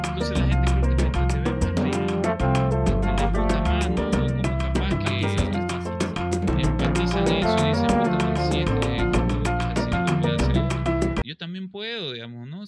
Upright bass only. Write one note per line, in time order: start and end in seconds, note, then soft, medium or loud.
0.00 0.32 D2 medium
0.36 1.08 C2 medium
1.14 1.58 C2 medium
1.61 2.34 F2 medium
2.40 2.83 C2 medium
2.87 3.60 G1 medium
3.65 3.94 D2 medium
3.97 4.11 D2 medium
4.12 4.85 C2 medium
4.91 5.35 G2 medium
5.38 6.11 F2 medium
6.16 6.45 F2 medium
6.47 6.62 C2 medium
6.63 7.36 A#1 medium
7.42 7.85 F2 loud
7.88 8.61 D2 medium
8.66 8.96 A1 medium
8.98 9.13 A1 medium
9.13 9.86 A#1 medium
9.91 10.35 F2 medium
10.39 11.12 C2 medium
11.17 11.22 C2 medium